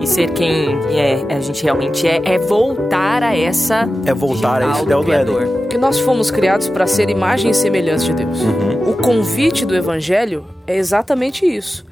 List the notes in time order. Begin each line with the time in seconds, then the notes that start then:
Already playing: E2
0.01 G#4
0.11 F#4
0.19 G#3 B3 D4 E4
0.34 G#4
0.50 F#4
0.58 G#4
0.67 A2 A4
0.84 B4
1.01 D5
1.09 G4 A4 C#5
1.21 G3 A3 E4
1.64 B4
1.73 D3 F#4 A4 C5
2.05 B4
2.17 A4
2.26 F#3 A3 D4 B4
2.70 A4
2.77 D3 D4 G4 B4
3.30 E2 E3
3.81 F#2 F#3
4.33 A2 A3
4.65 E4
4.78 F#4
4.86 G2 G4
5.02 A4
5.20 C5
5.28 B4
5.38 G3 B3 D4
5.54 C5
5.69 B4
5.82 A4
5.91 D3 B4
6.33 C5
6.42 F#3 C4 D4 F#4 A4
6.83 D4 G4 B4
6.92 G2
7.37 G4
7.44 D3 B3 D4 G4 B4
7.86 D4 E4 G#4
7.96 E2
8.40 F#4
8.48 E3 G#3 B3 D4 E4
8.81 F#4
8.91 G#4
8.99 A2 C#4 E4 A4
9.41 C#5
9.51 G3 A3 C#4
9.84 A4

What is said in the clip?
E ser quem é, a gente realmente é, é voltar a essa. É voltar a esse ideal do Éden. Criador. Porque nós fomos criados para ser imagem e semelhança de Deus. O convite do Evangelho é exatamente isso.